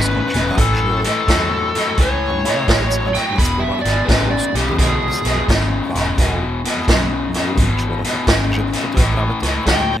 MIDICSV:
0, 0, Header, 1, 6, 480
1, 0, Start_track
1, 0, Tempo, 699301
1, 398, Time_signature, 4, 2, 24, 8
1, 6844, End_track
2, 0, Start_track
2, 0, Title_t, "Electric slide guitar"
2, 0, Program_c, 0, 29
2, 2156, Note_on_c, 0, 79, 106
2, 2314, Note_off_c, 0, 79, 0
2, 2319, Note_on_c, 0, 83, 76
2, 2469, Note_on_c, 0, 76, 76
2, 2476, Note_off_c, 0, 83, 0
2, 2616, Note_off_c, 0, 76, 0
2, 2619, Note_on_c, 0, 74, 90
2, 2781, Note_on_c, 0, 71, 80
2, 2785, Note_off_c, 0, 74, 0
2, 2946, Note_off_c, 0, 71, 0
2, 2953, Note_on_c, 0, 74, 83
2, 3112, Note_off_c, 0, 74, 0
2, 3125, Note_on_c, 0, 67, 82
2, 3279, Note_off_c, 0, 67, 0
2, 3288, Note_on_c, 0, 68, 106
2, 3750, Note_off_c, 0, 68, 0
2, 6844, End_track
3, 0, Start_track
3, 0, Title_t, "Lead electric guitar"
3, 0, Program_c, 1, 29
3, 0, Note_on_c, 1, 71, 84
3, 396, Note_off_c, 1, 71, 0
3, 399, Note_on_c, 1, 69, 86
3, 695, Note_off_c, 1, 69, 0
3, 731, Note_on_c, 1, 69, 99
3, 1381, Note_on_c, 1, 73, 88
3, 1386, Note_off_c, 1, 69, 0
3, 2142, Note_off_c, 1, 73, 0
3, 6656, Note_on_c, 1, 79, 102
3, 6844, Note_off_c, 1, 79, 0
3, 6844, End_track
4, 0, Start_track
4, 0, Title_t, "Overdriven electric guitar"
4, 0, Program_c, 2, 29
4, 0, Note_on_c, 2, 40, 75
4, 0, Note_on_c, 2, 49, 92
4, 200, Note_off_c, 2, 40, 0
4, 203, Note_off_c, 2, 49, 0
4, 232, Note_on_c, 2, 40, 76
4, 232, Note_on_c, 2, 49, 76
4, 380, Note_off_c, 2, 40, 0
4, 380, Note_off_c, 2, 49, 0
4, 393, Note_on_c, 2, 52, 83
4, 394, Note_on_c, 2, 45, 78
4, 683, Note_off_c, 2, 45, 0
4, 683, Note_off_c, 2, 52, 0
4, 720, Note_on_c, 2, 52, 81
4, 721, Note_on_c, 2, 45, 72
4, 865, Note_off_c, 2, 45, 0
4, 865, Note_off_c, 2, 52, 0
4, 879, Note_on_c, 2, 45, 73
4, 883, Note_on_c, 2, 54, 80
4, 1166, Note_off_c, 2, 45, 0
4, 1168, Note_off_c, 2, 54, 0
4, 1204, Note_on_c, 2, 45, 69
4, 1208, Note_on_c, 2, 54, 69
4, 1347, Note_off_c, 2, 45, 0
4, 1349, Note_off_c, 2, 54, 0
4, 1367, Note_on_c, 2, 45, 76
4, 1370, Note_on_c, 2, 52, 90
4, 1650, Note_off_c, 2, 45, 0
4, 1652, Note_off_c, 2, 52, 0
4, 1681, Note_on_c, 2, 45, 72
4, 1684, Note_on_c, 2, 52, 85
4, 1826, Note_off_c, 2, 45, 0
4, 1827, Note_off_c, 2, 52, 0
4, 1840, Note_on_c, 2, 45, 71
4, 1844, Note_on_c, 2, 54, 78
4, 2127, Note_off_c, 2, 45, 0
4, 2129, Note_off_c, 2, 54, 0
4, 2159, Note_on_c, 2, 45, 68
4, 2164, Note_on_c, 2, 54, 80
4, 2305, Note_off_c, 2, 45, 0
4, 2307, Note_off_c, 2, 54, 0
4, 2324, Note_on_c, 2, 40, 88
4, 2327, Note_on_c, 2, 47, 89
4, 2609, Note_off_c, 2, 40, 0
4, 2610, Note_off_c, 2, 47, 0
4, 2640, Note_on_c, 2, 40, 76
4, 2646, Note_on_c, 2, 47, 72
4, 2786, Note_off_c, 2, 40, 0
4, 2788, Note_off_c, 2, 47, 0
4, 2799, Note_on_c, 2, 40, 62
4, 2802, Note_on_c, 2, 49, 82
4, 3087, Note_off_c, 2, 40, 0
4, 3088, Note_off_c, 2, 49, 0
4, 3118, Note_on_c, 2, 40, 64
4, 3123, Note_on_c, 2, 49, 77
4, 3264, Note_off_c, 2, 40, 0
4, 3267, Note_off_c, 2, 49, 0
4, 3283, Note_on_c, 2, 40, 78
4, 3287, Note_on_c, 2, 47, 87
4, 3569, Note_off_c, 2, 40, 0
4, 3570, Note_off_c, 2, 47, 0
4, 3598, Note_on_c, 2, 40, 81
4, 3604, Note_on_c, 2, 47, 87
4, 3744, Note_off_c, 2, 40, 0
4, 3748, Note_off_c, 2, 47, 0
4, 3764, Note_on_c, 2, 40, 74
4, 3768, Note_on_c, 2, 49, 91
4, 4049, Note_off_c, 2, 40, 0
4, 4051, Note_off_c, 2, 49, 0
4, 4081, Note_on_c, 2, 40, 74
4, 4088, Note_on_c, 2, 49, 80
4, 4226, Note_off_c, 2, 40, 0
4, 4229, Note_off_c, 2, 49, 0
4, 4247, Note_on_c, 2, 40, 73
4, 4251, Note_on_c, 2, 47, 95
4, 4530, Note_off_c, 2, 40, 0
4, 4532, Note_off_c, 2, 47, 0
4, 4562, Note_on_c, 2, 40, 69
4, 4568, Note_on_c, 2, 47, 82
4, 4706, Note_off_c, 2, 40, 0
4, 4709, Note_off_c, 2, 47, 0
4, 4726, Note_on_c, 2, 40, 67
4, 4733, Note_on_c, 2, 49, 74
4, 5009, Note_off_c, 2, 40, 0
4, 5012, Note_off_c, 2, 49, 0
4, 5040, Note_on_c, 2, 40, 71
4, 5044, Note_on_c, 2, 49, 84
4, 5184, Note_off_c, 2, 40, 0
4, 5186, Note_off_c, 2, 49, 0
4, 5207, Note_on_c, 2, 40, 74
4, 5207, Note_on_c, 2, 47, 88
4, 5489, Note_off_c, 2, 40, 0
4, 5489, Note_off_c, 2, 47, 0
4, 5524, Note_on_c, 2, 40, 69
4, 5524, Note_on_c, 2, 47, 85
4, 5665, Note_off_c, 2, 40, 0
4, 5665, Note_off_c, 2, 47, 0
4, 5676, Note_on_c, 2, 40, 71
4, 5681, Note_on_c, 2, 49, 94
4, 5963, Note_off_c, 2, 40, 0
4, 5965, Note_off_c, 2, 49, 0
4, 5989, Note_on_c, 2, 40, 68
4, 5994, Note_on_c, 2, 49, 78
4, 6137, Note_off_c, 2, 40, 0
4, 6140, Note_off_c, 2, 49, 0
4, 6158, Note_on_c, 2, 45, 84
4, 6158, Note_on_c, 2, 52, 87
4, 6442, Note_off_c, 2, 52, 0
4, 6443, Note_off_c, 2, 45, 0
4, 6467, Note_on_c, 2, 45, 68
4, 6467, Note_on_c, 2, 52, 69
4, 6615, Note_off_c, 2, 45, 0
4, 6615, Note_off_c, 2, 52, 0
4, 6625, Note_on_c, 2, 45, 73
4, 6632, Note_on_c, 2, 54, 84
4, 6844, Note_off_c, 2, 45, 0
4, 6844, Note_off_c, 2, 54, 0
4, 6844, End_track
5, 0, Start_track
5, 0, Title_t, "Fingered electric bass"
5, 0, Program_c, 3, 33
5, 0, Note_on_c, 3, 32, 93
5, 130, Note_off_c, 3, 32, 0
5, 237, Note_on_c, 3, 28, 90
5, 346, Note_off_c, 3, 28, 0
5, 396, Note_on_c, 3, 33, 92
5, 720, Note_off_c, 3, 33, 0
5, 880, Note_on_c, 3, 40, 77
5, 1203, Note_off_c, 3, 40, 0
5, 1359, Note_on_c, 3, 37, 90
5, 1682, Note_off_c, 3, 37, 0
5, 1840, Note_on_c, 3, 33, 91
5, 2163, Note_off_c, 3, 33, 0
5, 2323, Note_on_c, 3, 28, 97
5, 2536, Note_off_c, 3, 28, 0
5, 2640, Note_on_c, 3, 32, 74
5, 2748, Note_off_c, 3, 32, 0
5, 2803, Note_on_c, 3, 33, 78
5, 3016, Note_off_c, 3, 33, 0
5, 3117, Note_on_c, 3, 35, 87
5, 3227, Note_off_c, 3, 35, 0
5, 3283, Note_on_c, 3, 35, 96
5, 3496, Note_off_c, 3, 35, 0
5, 3602, Note_on_c, 3, 35, 84
5, 3710, Note_off_c, 3, 35, 0
5, 3765, Note_on_c, 3, 32, 101
5, 3977, Note_off_c, 3, 32, 0
5, 4085, Note_on_c, 3, 28, 97
5, 4192, Note_off_c, 3, 28, 0
5, 4243, Note_on_c, 3, 28, 89
5, 4564, Note_off_c, 3, 28, 0
5, 4722, Note_on_c, 3, 35, 79
5, 5043, Note_off_c, 3, 35, 0
5, 5199, Note_on_c, 3, 32, 86
5, 5521, Note_off_c, 3, 32, 0
5, 5678, Note_on_c, 3, 32, 99
5, 5999, Note_off_c, 3, 32, 0
5, 6155, Note_on_c, 3, 33, 93
5, 6369, Note_off_c, 3, 33, 0
5, 6465, Note_on_c, 3, 37, 79
5, 6576, Note_off_c, 3, 37, 0
5, 6632, Note_on_c, 3, 38, 76
5, 6844, Note_off_c, 3, 38, 0
5, 6844, End_track
6, 0, Start_track
6, 0, Title_t, "Drums"
6, 233, Note_on_c, 9, 42, 60
6, 240, Note_on_c, 9, 38, 30
6, 301, Note_off_c, 9, 42, 0
6, 308, Note_off_c, 9, 38, 0
6, 396, Note_on_c, 9, 36, 86
6, 397, Note_on_c, 9, 42, 92
6, 465, Note_off_c, 9, 36, 0
6, 465, Note_off_c, 9, 42, 0
6, 716, Note_on_c, 9, 42, 58
6, 723, Note_on_c, 9, 38, 33
6, 784, Note_off_c, 9, 42, 0
6, 791, Note_off_c, 9, 38, 0
6, 879, Note_on_c, 9, 36, 80
6, 880, Note_on_c, 9, 42, 75
6, 887, Note_on_c, 9, 38, 96
6, 948, Note_off_c, 9, 36, 0
6, 949, Note_off_c, 9, 42, 0
6, 955, Note_off_c, 9, 38, 0
6, 1202, Note_on_c, 9, 42, 59
6, 1209, Note_on_c, 9, 38, 37
6, 1271, Note_off_c, 9, 42, 0
6, 1278, Note_off_c, 9, 38, 0
6, 1356, Note_on_c, 9, 42, 69
6, 1359, Note_on_c, 9, 36, 82
6, 1424, Note_off_c, 9, 42, 0
6, 1428, Note_off_c, 9, 36, 0
6, 1683, Note_on_c, 9, 42, 53
6, 1689, Note_on_c, 9, 38, 32
6, 1751, Note_off_c, 9, 42, 0
6, 1758, Note_off_c, 9, 38, 0
6, 1839, Note_on_c, 9, 42, 68
6, 1840, Note_on_c, 9, 36, 80
6, 1846, Note_on_c, 9, 38, 105
6, 1908, Note_off_c, 9, 42, 0
6, 1909, Note_off_c, 9, 36, 0
6, 1915, Note_off_c, 9, 38, 0
6, 2160, Note_on_c, 9, 42, 45
6, 2167, Note_on_c, 9, 38, 28
6, 2229, Note_off_c, 9, 42, 0
6, 2236, Note_off_c, 9, 38, 0
6, 2323, Note_on_c, 9, 36, 89
6, 2327, Note_on_c, 9, 42, 86
6, 2392, Note_off_c, 9, 36, 0
6, 2395, Note_off_c, 9, 42, 0
6, 2645, Note_on_c, 9, 42, 55
6, 2651, Note_on_c, 9, 38, 30
6, 2713, Note_off_c, 9, 42, 0
6, 2720, Note_off_c, 9, 38, 0
6, 2804, Note_on_c, 9, 36, 80
6, 2806, Note_on_c, 9, 42, 76
6, 2813, Note_on_c, 9, 38, 96
6, 2873, Note_off_c, 9, 36, 0
6, 2875, Note_off_c, 9, 42, 0
6, 2881, Note_off_c, 9, 38, 0
6, 3125, Note_on_c, 9, 42, 55
6, 3132, Note_on_c, 9, 38, 32
6, 3193, Note_off_c, 9, 42, 0
6, 3200, Note_off_c, 9, 38, 0
6, 3285, Note_on_c, 9, 36, 81
6, 3287, Note_on_c, 9, 42, 86
6, 3294, Note_on_c, 9, 38, 34
6, 3353, Note_off_c, 9, 36, 0
6, 3355, Note_off_c, 9, 42, 0
6, 3362, Note_off_c, 9, 38, 0
6, 3602, Note_on_c, 9, 42, 54
6, 3609, Note_on_c, 9, 38, 31
6, 3671, Note_off_c, 9, 42, 0
6, 3678, Note_off_c, 9, 38, 0
6, 3765, Note_on_c, 9, 36, 79
6, 3768, Note_on_c, 9, 42, 74
6, 3774, Note_on_c, 9, 38, 104
6, 3833, Note_off_c, 9, 36, 0
6, 3836, Note_off_c, 9, 42, 0
6, 3843, Note_off_c, 9, 38, 0
6, 4087, Note_on_c, 9, 42, 51
6, 4094, Note_on_c, 9, 38, 30
6, 4155, Note_off_c, 9, 42, 0
6, 4162, Note_off_c, 9, 38, 0
6, 4242, Note_on_c, 9, 36, 82
6, 4242, Note_on_c, 9, 42, 84
6, 4249, Note_on_c, 9, 38, 32
6, 4310, Note_off_c, 9, 42, 0
6, 4311, Note_off_c, 9, 36, 0
6, 4317, Note_off_c, 9, 38, 0
6, 4566, Note_on_c, 9, 42, 63
6, 4573, Note_on_c, 9, 38, 31
6, 4635, Note_off_c, 9, 42, 0
6, 4642, Note_off_c, 9, 38, 0
6, 4721, Note_on_c, 9, 36, 80
6, 4722, Note_on_c, 9, 42, 76
6, 4729, Note_on_c, 9, 38, 105
6, 4790, Note_off_c, 9, 36, 0
6, 4791, Note_off_c, 9, 42, 0
6, 4797, Note_off_c, 9, 38, 0
6, 5039, Note_on_c, 9, 42, 54
6, 5046, Note_on_c, 9, 38, 35
6, 5108, Note_off_c, 9, 42, 0
6, 5115, Note_off_c, 9, 38, 0
6, 5199, Note_on_c, 9, 42, 69
6, 5200, Note_on_c, 9, 36, 86
6, 5267, Note_off_c, 9, 42, 0
6, 5268, Note_off_c, 9, 36, 0
6, 5521, Note_on_c, 9, 42, 53
6, 5528, Note_on_c, 9, 38, 28
6, 5590, Note_off_c, 9, 42, 0
6, 5597, Note_off_c, 9, 38, 0
6, 5676, Note_on_c, 9, 42, 76
6, 5678, Note_on_c, 9, 36, 75
6, 5683, Note_on_c, 9, 38, 106
6, 5745, Note_off_c, 9, 42, 0
6, 5746, Note_off_c, 9, 36, 0
6, 5751, Note_off_c, 9, 38, 0
6, 5994, Note_on_c, 9, 42, 49
6, 6001, Note_on_c, 9, 38, 30
6, 6062, Note_off_c, 9, 42, 0
6, 6069, Note_off_c, 9, 38, 0
6, 6156, Note_on_c, 9, 36, 95
6, 6156, Note_on_c, 9, 42, 87
6, 6163, Note_on_c, 9, 38, 34
6, 6225, Note_off_c, 9, 36, 0
6, 6225, Note_off_c, 9, 42, 0
6, 6232, Note_off_c, 9, 38, 0
6, 6472, Note_on_c, 9, 42, 55
6, 6479, Note_on_c, 9, 38, 34
6, 6540, Note_off_c, 9, 42, 0
6, 6547, Note_off_c, 9, 38, 0
6, 6634, Note_on_c, 9, 42, 74
6, 6635, Note_on_c, 9, 36, 74
6, 6641, Note_on_c, 9, 38, 100
6, 6702, Note_off_c, 9, 42, 0
6, 6703, Note_off_c, 9, 36, 0
6, 6709, Note_off_c, 9, 38, 0
6, 6844, End_track
0, 0, End_of_file